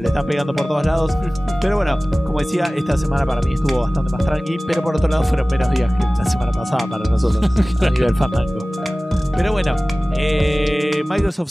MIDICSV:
0, 0, Header, 1, 6, 480
1, 0, Start_track
1, 0, Key_signature, -6, "minor"
1, 0, Tempo, 517241
1, 58, Time_signature, 4, 2, 24, 8
1, 10473, End_track
2, 0, Start_track
2, 0, Title_t, "Glockenspiel"
2, 0, Program_c, 0, 9
2, 58, Note_on_c, 0, 87, 73
2, 172, Note_off_c, 0, 87, 0
2, 539, Note_on_c, 0, 87, 84
2, 652, Note_off_c, 0, 87, 0
2, 895, Note_on_c, 0, 87, 78
2, 1011, Note_off_c, 0, 87, 0
2, 1375, Note_on_c, 0, 87, 69
2, 1490, Note_off_c, 0, 87, 0
2, 1740, Note_on_c, 0, 87, 71
2, 1853, Note_off_c, 0, 87, 0
2, 2217, Note_on_c, 0, 87, 77
2, 2332, Note_off_c, 0, 87, 0
2, 2577, Note_on_c, 0, 87, 75
2, 2691, Note_off_c, 0, 87, 0
2, 3058, Note_on_c, 0, 87, 84
2, 3172, Note_off_c, 0, 87, 0
2, 3419, Note_on_c, 0, 87, 73
2, 3532, Note_off_c, 0, 87, 0
2, 3897, Note_on_c, 0, 87, 81
2, 4011, Note_off_c, 0, 87, 0
2, 4254, Note_on_c, 0, 87, 73
2, 4370, Note_off_c, 0, 87, 0
2, 4738, Note_on_c, 0, 87, 78
2, 4852, Note_off_c, 0, 87, 0
2, 5098, Note_on_c, 0, 87, 73
2, 5212, Note_off_c, 0, 87, 0
2, 5574, Note_on_c, 0, 87, 75
2, 5690, Note_off_c, 0, 87, 0
2, 5942, Note_on_c, 0, 87, 71
2, 6054, Note_off_c, 0, 87, 0
2, 6414, Note_on_c, 0, 87, 75
2, 6530, Note_off_c, 0, 87, 0
2, 6778, Note_on_c, 0, 87, 79
2, 6892, Note_off_c, 0, 87, 0
2, 7261, Note_on_c, 0, 87, 78
2, 7373, Note_off_c, 0, 87, 0
2, 7624, Note_on_c, 0, 87, 75
2, 7735, Note_off_c, 0, 87, 0
2, 8104, Note_on_c, 0, 87, 77
2, 8215, Note_off_c, 0, 87, 0
2, 8459, Note_on_c, 0, 87, 78
2, 8572, Note_off_c, 0, 87, 0
2, 8928, Note_on_c, 0, 87, 78
2, 9047, Note_off_c, 0, 87, 0
2, 9295, Note_on_c, 0, 87, 73
2, 9410, Note_off_c, 0, 87, 0
2, 9776, Note_on_c, 0, 87, 67
2, 9891, Note_off_c, 0, 87, 0
2, 10134, Note_on_c, 0, 87, 88
2, 10250, Note_off_c, 0, 87, 0
2, 10473, End_track
3, 0, Start_track
3, 0, Title_t, "Felt piano"
3, 0, Program_c, 1, 0
3, 42, Note_on_c, 1, 73, 98
3, 496, Note_off_c, 1, 73, 0
3, 523, Note_on_c, 1, 75, 87
3, 1010, Note_on_c, 1, 78, 102
3, 1025, Note_off_c, 1, 75, 0
3, 1348, Note_off_c, 1, 78, 0
3, 1372, Note_on_c, 1, 77, 120
3, 1729, Note_on_c, 1, 75, 89
3, 1746, Note_off_c, 1, 77, 0
3, 1784, Note_off_c, 1, 75, 0
3, 1966, Note_on_c, 1, 73, 92
3, 2418, Note_off_c, 1, 73, 0
3, 3887, Note_on_c, 1, 73, 91
3, 4373, Note_on_c, 1, 75, 85
3, 4387, Note_off_c, 1, 73, 0
3, 4840, Note_on_c, 1, 78, 101
3, 4870, Note_off_c, 1, 75, 0
3, 5192, Note_off_c, 1, 78, 0
3, 5206, Note_on_c, 1, 78, 122
3, 5565, Note_on_c, 1, 80, 106
3, 5583, Note_off_c, 1, 78, 0
3, 5808, Note_on_c, 1, 78, 115
3, 5819, Note_off_c, 1, 80, 0
3, 6259, Note_off_c, 1, 78, 0
3, 7723, Note_on_c, 1, 73, 97
3, 8144, Note_on_c, 1, 77, 69
3, 8158, Note_off_c, 1, 73, 0
3, 8189, Note_on_c, 1, 75, 88
3, 8213, Note_off_c, 1, 77, 0
3, 8663, Note_on_c, 1, 78, 109
3, 8698, Note_off_c, 1, 75, 0
3, 9030, Note_on_c, 1, 77, 107
3, 9052, Note_off_c, 1, 78, 0
3, 9390, Note_on_c, 1, 75, 91
3, 9415, Note_off_c, 1, 77, 0
3, 9633, Note_on_c, 1, 73, 92
3, 9651, Note_off_c, 1, 75, 0
3, 10091, Note_off_c, 1, 73, 0
3, 10473, End_track
4, 0, Start_track
4, 0, Title_t, "Harp"
4, 0, Program_c, 2, 46
4, 0, Note_on_c, 2, 44, 82
4, 0, Note_on_c, 2, 54, 70
4, 0, Note_on_c, 2, 59, 60
4, 0, Note_on_c, 2, 61, 58
4, 0, Note_on_c, 2, 63, 55
4, 0, Note_on_c, 2, 66, 57
4, 0, Note_on_c, 2, 68, 70
4, 54, Note_on_c, 2, 51, 78
4, 62, Note_on_c, 2, 70, 69
4, 104, Note_off_c, 2, 44, 0
4, 118, Note_off_c, 2, 59, 0
4, 288, Note_off_c, 2, 63, 0
4, 292, Note_on_c, 2, 63, 61
4, 526, Note_off_c, 2, 54, 0
4, 530, Note_on_c, 2, 54, 69
4, 587, Note_off_c, 2, 61, 0
4, 769, Note_off_c, 2, 70, 0
4, 772, Note_on_c, 2, 70, 68
4, 963, Note_off_c, 2, 68, 0
4, 1001, Note_off_c, 2, 51, 0
4, 1012, Note_on_c, 2, 51, 75
4, 1253, Note_on_c, 2, 61, 61
4, 1257, Note_off_c, 2, 66, 0
4, 1500, Note_off_c, 2, 54, 0
4, 1504, Note_on_c, 2, 54, 71
4, 1735, Note_off_c, 2, 63, 0
4, 1738, Note_on_c, 2, 63, 65
4, 1966, Note_off_c, 2, 51, 0
4, 1977, Note_on_c, 2, 51, 72
4, 1982, Note_off_c, 2, 70, 0
4, 1985, Note_on_c, 2, 70, 60
4, 2212, Note_off_c, 2, 63, 0
4, 2216, Note_on_c, 2, 63, 61
4, 2455, Note_off_c, 2, 54, 0
4, 2459, Note_on_c, 2, 54, 69
4, 2696, Note_off_c, 2, 70, 0
4, 2700, Note_on_c, 2, 70, 74
4, 2927, Note_off_c, 2, 51, 0
4, 2938, Note_on_c, 2, 51, 80
4, 3172, Note_off_c, 2, 61, 0
4, 3175, Note_on_c, 2, 61, 65
4, 3410, Note_off_c, 2, 54, 0
4, 3414, Note_on_c, 2, 54, 77
4, 3656, Note_off_c, 2, 63, 0
4, 3659, Note_on_c, 2, 63, 62
4, 3895, Note_off_c, 2, 54, 0
4, 3899, Note_on_c, 2, 54, 80
4, 3903, Note_off_c, 2, 70, 0
4, 3907, Note_on_c, 2, 70, 64
4, 3944, Note_off_c, 2, 51, 0
4, 4143, Note_on_c, 2, 68, 65
4, 4373, Note_off_c, 2, 61, 0
4, 4376, Note_on_c, 2, 61, 74
4, 4616, Note_off_c, 2, 70, 0
4, 4620, Note_on_c, 2, 70, 70
4, 4854, Note_off_c, 2, 54, 0
4, 4858, Note_on_c, 2, 54, 85
4, 5105, Note_off_c, 2, 61, 0
4, 5109, Note_on_c, 2, 61, 60
4, 5337, Note_off_c, 2, 61, 0
4, 5341, Note_on_c, 2, 61, 76
4, 5574, Note_off_c, 2, 68, 0
4, 5577, Note_on_c, 2, 68, 63
4, 5820, Note_on_c, 2, 44, 74
4, 5822, Note_off_c, 2, 68, 0
4, 5826, Note_on_c, 2, 68, 69
4, 6054, Note_off_c, 2, 63, 0
4, 6058, Note_on_c, 2, 63, 64
4, 6299, Note_off_c, 2, 54, 0
4, 6302, Note_on_c, 2, 54, 74
4, 6539, Note_off_c, 2, 68, 0
4, 6543, Note_on_c, 2, 68, 69
4, 6588, Note_off_c, 2, 70, 0
4, 6768, Note_off_c, 2, 44, 0
4, 6779, Note_on_c, 2, 44, 75
4, 7024, Note_on_c, 2, 59, 64
4, 7259, Note_off_c, 2, 54, 0
4, 7263, Note_on_c, 2, 54, 77
4, 7499, Note_off_c, 2, 63, 0
4, 7502, Note_on_c, 2, 63, 59
4, 7734, Note_on_c, 2, 51, 73
4, 7743, Note_on_c, 2, 70, 67
4, 7784, Note_off_c, 2, 44, 0
4, 7799, Note_off_c, 2, 59, 0
4, 7975, Note_off_c, 2, 63, 0
4, 7979, Note_on_c, 2, 63, 61
4, 8030, Note_off_c, 2, 61, 0
4, 8217, Note_off_c, 2, 54, 0
4, 8220, Note_on_c, 2, 54, 70
4, 8457, Note_off_c, 2, 68, 0
4, 8461, Note_on_c, 2, 68, 70
4, 8577, Note_off_c, 2, 70, 0
4, 8581, Note_on_c, 2, 70, 62
4, 8686, Note_off_c, 2, 51, 0
4, 8698, Note_on_c, 2, 51, 78
4, 8938, Note_on_c, 2, 61, 60
4, 9172, Note_off_c, 2, 54, 0
4, 9176, Note_on_c, 2, 54, 74
4, 9414, Note_off_c, 2, 63, 0
4, 9417, Note_on_c, 2, 63, 64
4, 9641, Note_off_c, 2, 51, 0
4, 9651, Note_on_c, 2, 51, 80
4, 9654, Note_off_c, 2, 70, 0
4, 9658, Note_on_c, 2, 70, 69
4, 9889, Note_off_c, 2, 63, 0
4, 9892, Note_on_c, 2, 63, 64
4, 10126, Note_off_c, 2, 54, 0
4, 10130, Note_on_c, 2, 54, 72
4, 10369, Note_off_c, 2, 70, 0
4, 10373, Note_on_c, 2, 70, 72
4, 10473, Note_off_c, 2, 51, 0
4, 10473, Note_off_c, 2, 54, 0
4, 10473, Note_off_c, 2, 61, 0
4, 10473, Note_off_c, 2, 63, 0
4, 10473, Note_off_c, 2, 68, 0
4, 10473, Note_off_c, 2, 70, 0
4, 10473, End_track
5, 0, Start_track
5, 0, Title_t, "Analog synth bass"
5, 0, Program_c, 3, 38
5, 54, Note_on_c, 3, 27, 99
5, 208, Note_off_c, 3, 27, 0
5, 774, Note_on_c, 3, 30, 90
5, 2026, Note_off_c, 3, 30, 0
5, 2097, Note_on_c, 3, 29, 89
5, 2250, Note_off_c, 3, 29, 0
5, 2698, Note_on_c, 3, 30, 92
5, 3828, Note_off_c, 3, 30, 0
5, 3897, Note_on_c, 3, 30, 98
5, 4050, Note_off_c, 3, 30, 0
5, 4615, Note_on_c, 3, 34, 97
5, 5746, Note_off_c, 3, 34, 0
5, 5937, Note_on_c, 3, 32, 89
5, 6090, Note_off_c, 3, 32, 0
5, 6537, Note_on_c, 3, 35, 93
5, 7015, Note_on_c, 3, 34, 95
5, 7029, Note_off_c, 3, 35, 0
5, 7426, Note_off_c, 3, 34, 0
5, 7496, Note_on_c, 3, 32, 80
5, 7649, Note_off_c, 3, 32, 0
5, 7738, Note_on_c, 3, 27, 101
5, 7890, Note_off_c, 3, 27, 0
5, 8455, Note_on_c, 3, 30, 97
5, 9706, Note_off_c, 3, 30, 0
5, 9776, Note_on_c, 3, 29, 89
5, 9929, Note_off_c, 3, 29, 0
5, 10373, Note_on_c, 3, 30, 95
5, 10473, Note_off_c, 3, 30, 0
5, 10473, End_track
6, 0, Start_track
6, 0, Title_t, "Drums"
6, 54, Note_on_c, 9, 36, 121
6, 63, Note_on_c, 9, 69, 52
6, 147, Note_off_c, 9, 36, 0
6, 156, Note_off_c, 9, 69, 0
6, 184, Note_on_c, 9, 69, 31
6, 276, Note_off_c, 9, 69, 0
6, 296, Note_on_c, 9, 42, 79
6, 361, Note_on_c, 9, 69, 57
6, 388, Note_off_c, 9, 42, 0
6, 454, Note_off_c, 9, 69, 0
6, 536, Note_on_c, 9, 26, 111
6, 540, Note_on_c, 9, 69, 54
6, 629, Note_off_c, 9, 26, 0
6, 633, Note_off_c, 9, 69, 0
6, 774, Note_on_c, 9, 36, 102
6, 777, Note_on_c, 9, 42, 96
6, 777, Note_on_c, 9, 45, 76
6, 867, Note_off_c, 9, 36, 0
6, 870, Note_off_c, 9, 42, 0
6, 870, Note_off_c, 9, 45, 0
6, 903, Note_on_c, 9, 69, 63
6, 996, Note_off_c, 9, 69, 0
6, 1014, Note_on_c, 9, 36, 103
6, 1022, Note_on_c, 9, 69, 56
6, 1107, Note_off_c, 9, 36, 0
6, 1115, Note_off_c, 9, 69, 0
6, 1142, Note_on_c, 9, 69, 32
6, 1234, Note_off_c, 9, 69, 0
6, 1255, Note_on_c, 9, 42, 94
6, 1348, Note_off_c, 9, 42, 0
6, 1379, Note_on_c, 9, 69, 70
6, 1472, Note_off_c, 9, 69, 0
6, 1500, Note_on_c, 9, 26, 105
6, 1504, Note_on_c, 9, 69, 55
6, 1593, Note_off_c, 9, 26, 0
6, 1597, Note_off_c, 9, 69, 0
6, 1625, Note_on_c, 9, 69, 33
6, 1718, Note_off_c, 9, 69, 0
6, 1862, Note_on_c, 9, 69, 63
6, 1955, Note_off_c, 9, 69, 0
6, 1976, Note_on_c, 9, 36, 125
6, 1985, Note_on_c, 9, 69, 55
6, 2068, Note_off_c, 9, 36, 0
6, 2078, Note_off_c, 9, 69, 0
6, 2104, Note_on_c, 9, 69, 32
6, 2197, Note_off_c, 9, 69, 0
6, 2220, Note_on_c, 9, 42, 78
6, 2313, Note_off_c, 9, 42, 0
6, 2337, Note_on_c, 9, 45, 57
6, 2341, Note_on_c, 9, 69, 71
6, 2430, Note_off_c, 9, 45, 0
6, 2434, Note_off_c, 9, 69, 0
6, 2461, Note_on_c, 9, 26, 109
6, 2464, Note_on_c, 9, 69, 64
6, 2553, Note_off_c, 9, 26, 0
6, 2557, Note_off_c, 9, 69, 0
6, 2585, Note_on_c, 9, 69, 32
6, 2678, Note_off_c, 9, 69, 0
6, 2696, Note_on_c, 9, 36, 107
6, 2705, Note_on_c, 9, 42, 87
6, 2705, Note_on_c, 9, 45, 79
6, 2789, Note_off_c, 9, 36, 0
6, 2798, Note_off_c, 9, 42, 0
6, 2798, Note_off_c, 9, 45, 0
6, 2825, Note_on_c, 9, 69, 65
6, 2918, Note_off_c, 9, 69, 0
6, 2936, Note_on_c, 9, 36, 62
6, 2947, Note_on_c, 9, 69, 56
6, 3029, Note_off_c, 9, 36, 0
6, 3039, Note_off_c, 9, 69, 0
6, 3068, Note_on_c, 9, 69, 35
6, 3161, Note_off_c, 9, 69, 0
6, 3177, Note_on_c, 9, 36, 111
6, 3181, Note_on_c, 9, 42, 88
6, 3269, Note_off_c, 9, 36, 0
6, 3274, Note_off_c, 9, 42, 0
6, 3308, Note_on_c, 9, 69, 65
6, 3388, Note_off_c, 9, 69, 0
6, 3388, Note_on_c, 9, 69, 51
6, 3423, Note_on_c, 9, 26, 111
6, 3427, Note_off_c, 9, 69, 0
6, 3427, Note_on_c, 9, 69, 63
6, 3470, Note_off_c, 9, 69, 0
6, 3470, Note_on_c, 9, 69, 45
6, 3516, Note_off_c, 9, 26, 0
6, 3550, Note_off_c, 9, 69, 0
6, 3550, Note_on_c, 9, 69, 34
6, 3643, Note_off_c, 9, 69, 0
6, 3665, Note_on_c, 9, 42, 82
6, 3758, Note_off_c, 9, 42, 0
6, 3789, Note_on_c, 9, 69, 63
6, 3881, Note_off_c, 9, 69, 0
6, 3897, Note_on_c, 9, 36, 124
6, 3910, Note_on_c, 9, 69, 55
6, 3990, Note_off_c, 9, 36, 0
6, 4003, Note_off_c, 9, 69, 0
6, 4033, Note_on_c, 9, 69, 33
6, 4126, Note_off_c, 9, 69, 0
6, 4143, Note_on_c, 9, 42, 76
6, 4235, Note_off_c, 9, 42, 0
6, 4266, Note_on_c, 9, 69, 70
6, 4359, Note_off_c, 9, 69, 0
6, 4387, Note_on_c, 9, 26, 107
6, 4391, Note_on_c, 9, 69, 61
6, 4480, Note_off_c, 9, 26, 0
6, 4484, Note_off_c, 9, 69, 0
6, 4509, Note_on_c, 9, 69, 36
6, 4602, Note_off_c, 9, 69, 0
6, 4617, Note_on_c, 9, 36, 108
6, 4622, Note_on_c, 9, 42, 85
6, 4710, Note_off_c, 9, 36, 0
6, 4714, Note_off_c, 9, 42, 0
6, 4745, Note_on_c, 9, 69, 67
6, 4838, Note_off_c, 9, 69, 0
6, 4857, Note_on_c, 9, 36, 100
6, 4866, Note_on_c, 9, 69, 59
6, 4950, Note_off_c, 9, 36, 0
6, 4959, Note_off_c, 9, 69, 0
6, 4988, Note_on_c, 9, 69, 35
6, 5081, Note_off_c, 9, 69, 0
6, 5101, Note_on_c, 9, 42, 90
6, 5193, Note_off_c, 9, 42, 0
6, 5228, Note_on_c, 9, 69, 69
6, 5321, Note_off_c, 9, 69, 0
6, 5345, Note_on_c, 9, 26, 98
6, 5349, Note_on_c, 9, 69, 61
6, 5438, Note_off_c, 9, 26, 0
6, 5442, Note_off_c, 9, 69, 0
6, 5467, Note_on_c, 9, 69, 34
6, 5560, Note_off_c, 9, 69, 0
6, 5582, Note_on_c, 9, 42, 85
6, 5675, Note_off_c, 9, 42, 0
6, 5708, Note_on_c, 9, 69, 68
6, 5800, Note_off_c, 9, 69, 0
6, 5818, Note_on_c, 9, 36, 124
6, 5830, Note_on_c, 9, 69, 54
6, 5911, Note_off_c, 9, 36, 0
6, 5922, Note_off_c, 9, 69, 0
6, 5950, Note_on_c, 9, 69, 35
6, 6043, Note_off_c, 9, 69, 0
6, 6064, Note_on_c, 9, 42, 81
6, 6157, Note_off_c, 9, 42, 0
6, 6185, Note_on_c, 9, 45, 58
6, 6189, Note_on_c, 9, 69, 70
6, 6278, Note_off_c, 9, 45, 0
6, 6282, Note_off_c, 9, 69, 0
6, 6304, Note_on_c, 9, 26, 103
6, 6308, Note_on_c, 9, 69, 61
6, 6397, Note_off_c, 9, 26, 0
6, 6401, Note_off_c, 9, 69, 0
6, 6426, Note_on_c, 9, 69, 37
6, 6519, Note_off_c, 9, 69, 0
6, 6537, Note_on_c, 9, 36, 108
6, 6542, Note_on_c, 9, 42, 88
6, 6542, Note_on_c, 9, 45, 76
6, 6630, Note_off_c, 9, 36, 0
6, 6634, Note_off_c, 9, 42, 0
6, 6634, Note_off_c, 9, 45, 0
6, 6670, Note_on_c, 9, 69, 68
6, 6762, Note_off_c, 9, 69, 0
6, 6777, Note_on_c, 9, 36, 62
6, 6792, Note_on_c, 9, 69, 59
6, 6870, Note_off_c, 9, 36, 0
6, 6885, Note_off_c, 9, 69, 0
6, 6910, Note_on_c, 9, 69, 36
6, 7003, Note_off_c, 9, 69, 0
6, 7016, Note_on_c, 9, 36, 109
6, 7025, Note_on_c, 9, 42, 90
6, 7109, Note_off_c, 9, 36, 0
6, 7117, Note_off_c, 9, 42, 0
6, 7151, Note_on_c, 9, 69, 33
6, 7181, Note_off_c, 9, 69, 0
6, 7181, Note_on_c, 9, 69, 40
6, 7208, Note_off_c, 9, 69, 0
6, 7208, Note_on_c, 9, 69, 43
6, 7240, Note_off_c, 9, 69, 0
6, 7240, Note_on_c, 9, 69, 56
6, 7271, Note_off_c, 9, 69, 0
6, 7271, Note_on_c, 9, 69, 61
6, 7363, Note_off_c, 9, 69, 0
6, 7387, Note_on_c, 9, 26, 95
6, 7391, Note_on_c, 9, 69, 34
6, 7479, Note_off_c, 9, 26, 0
6, 7483, Note_off_c, 9, 69, 0
6, 7504, Note_on_c, 9, 42, 76
6, 7597, Note_off_c, 9, 42, 0
6, 7628, Note_on_c, 9, 69, 67
6, 7721, Note_off_c, 9, 69, 0
6, 7737, Note_on_c, 9, 36, 127
6, 7749, Note_on_c, 9, 69, 50
6, 7830, Note_off_c, 9, 36, 0
6, 7842, Note_off_c, 9, 69, 0
6, 7866, Note_on_c, 9, 69, 32
6, 7959, Note_off_c, 9, 69, 0
6, 7982, Note_on_c, 9, 42, 71
6, 8075, Note_off_c, 9, 42, 0
6, 8104, Note_on_c, 9, 69, 61
6, 8197, Note_off_c, 9, 69, 0
6, 8220, Note_on_c, 9, 26, 99
6, 8224, Note_on_c, 9, 69, 63
6, 8313, Note_off_c, 9, 26, 0
6, 8317, Note_off_c, 9, 69, 0
6, 8344, Note_on_c, 9, 69, 34
6, 8437, Note_off_c, 9, 69, 0
6, 8455, Note_on_c, 9, 36, 110
6, 8456, Note_on_c, 9, 42, 39
6, 8456, Note_on_c, 9, 45, 85
6, 8481, Note_off_c, 9, 42, 0
6, 8481, Note_on_c, 9, 42, 49
6, 8505, Note_off_c, 9, 42, 0
6, 8505, Note_on_c, 9, 42, 56
6, 8531, Note_off_c, 9, 42, 0
6, 8531, Note_on_c, 9, 42, 62
6, 8548, Note_off_c, 9, 36, 0
6, 8549, Note_off_c, 9, 45, 0
6, 8555, Note_off_c, 9, 42, 0
6, 8555, Note_on_c, 9, 42, 75
6, 8582, Note_on_c, 9, 69, 70
6, 8648, Note_off_c, 9, 42, 0
6, 8675, Note_off_c, 9, 69, 0
6, 8695, Note_on_c, 9, 36, 97
6, 8706, Note_on_c, 9, 69, 54
6, 8788, Note_off_c, 9, 36, 0
6, 8799, Note_off_c, 9, 69, 0
6, 8827, Note_on_c, 9, 69, 32
6, 8920, Note_off_c, 9, 69, 0
6, 8944, Note_on_c, 9, 42, 94
6, 9037, Note_off_c, 9, 42, 0
6, 9071, Note_on_c, 9, 69, 65
6, 9164, Note_off_c, 9, 69, 0
6, 9183, Note_on_c, 9, 26, 97
6, 9187, Note_on_c, 9, 69, 56
6, 9275, Note_off_c, 9, 26, 0
6, 9279, Note_off_c, 9, 69, 0
6, 9306, Note_on_c, 9, 69, 34
6, 9399, Note_off_c, 9, 69, 0
6, 9421, Note_on_c, 9, 42, 80
6, 9513, Note_off_c, 9, 42, 0
6, 9548, Note_on_c, 9, 69, 63
6, 9641, Note_off_c, 9, 69, 0
6, 9653, Note_on_c, 9, 36, 116
6, 9667, Note_on_c, 9, 69, 24
6, 9688, Note_off_c, 9, 69, 0
6, 9688, Note_on_c, 9, 69, 29
6, 9711, Note_off_c, 9, 69, 0
6, 9711, Note_on_c, 9, 69, 36
6, 9738, Note_off_c, 9, 69, 0
6, 9738, Note_on_c, 9, 69, 39
6, 9745, Note_off_c, 9, 36, 0
6, 9760, Note_off_c, 9, 69, 0
6, 9760, Note_on_c, 9, 69, 45
6, 9783, Note_off_c, 9, 69, 0
6, 9783, Note_on_c, 9, 69, 32
6, 9876, Note_off_c, 9, 69, 0
6, 9897, Note_on_c, 9, 42, 79
6, 9990, Note_off_c, 9, 42, 0
6, 10024, Note_on_c, 9, 69, 59
6, 10117, Note_off_c, 9, 69, 0
6, 10139, Note_on_c, 9, 26, 96
6, 10143, Note_on_c, 9, 69, 54
6, 10231, Note_off_c, 9, 26, 0
6, 10235, Note_off_c, 9, 69, 0
6, 10265, Note_on_c, 9, 69, 33
6, 10358, Note_off_c, 9, 69, 0
6, 10373, Note_on_c, 9, 36, 100
6, 10378, Note_on_c, 9, 42, 93
6, 10378, Note_on_c, 9, 45, 78
6, 10400, Note_off_c, 9, 45, 0
6, 10400, Note_on_c, 9, 45, 63
6, 10422, Note_off_c, 9, 45, 0
6, 10422, Note_on_c, 9, 45, 52
6, 10465, Note_off_c, 9, 36, 0
6, 10471, Note_off_c, 9, 42, 0
6, 10473, Note_off_c, 9, 45, 0
6, 10473, End_track
0, 0, End_of_file